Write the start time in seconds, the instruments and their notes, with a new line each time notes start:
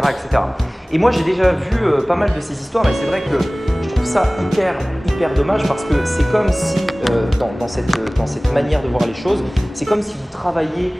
0.03 snare, closed hi-hat, tambourine
0.31 analog synth bass C2, kick, closed hi-hat
0.59 analog synth bass B1, kick, closed hi-hat
0.88 closed hi-hat
1.02 analog synth bass D2
1.15 snare, closed hi-hat, tambourine
1.44 analog synth bass F#2, kick, closed hi-hat
1.72 analog synth bass B2, kick, closed hi-hat
2.00 closed hi-hat
2.14 analog synth bass E2
2.28 kick, crash
2.83 analog synth bass B1, analog polysynth A3 B3 E4 G4 B4, alto saxophone C#5, kick, crash
2.90 analog polysynth C#4
3.12 closed hi-hat
3.26 analog synth bass C#2, alto saxophone B4
3.40 alto saxophone A4, snare, closed hi-hat
3.68 analog synth bass E2, kick, closed hi-hat
3.84 alto saxophone G4
3.96 analog synth bass B2, alto saxophone A4, kick, closed hi-hat
4.24 kick, closed hi-hat
4.38 analog synth bass F#2
4.51 snare, closed hi-hat
4.80 analog synth bass C2, closed hi-hat
5.08 analog synth bass B1, alto saxophone G4, kick, closed hi-hat
5.36 kick, closed hi-hat
5.50 analog synth bass C#2, alto saxophone A4
5.64 snare, closed hi-hat
5.92 analog synth bass E2, alto saxophone B4, kick, closed hi-hat
6.20 analog synth bass B2, kick, closed hi-hat
6.48 alto saxophone C#5, kick, closed hi-hat
6.62 analog synth bass E2
6.76 snare, closed hi-hat
7.04 analog synth bass B1, analog polysynth A3 C#4 D4 F#4 B4, closed hi-hat
7.32 kick, closed hi-hat
7.60 closed hi-hat
7.75 analog synth bass B1
7.88 snare, closed hi-hat
8.16 analog synth bass D2, kick, closed hi-hat
8.44 analog synth bass B2, kick, closed hi-hat
8.72 kick, closed hi-hat
8.87 analog synth bass B1
9.00 snare, closed hi-hat
9.28 analog synth bass C2, closed hi-hat
9.56 analog synth bass B1, kick, closed hi-hat
9.85 alto saxophone A4, closed hi-hat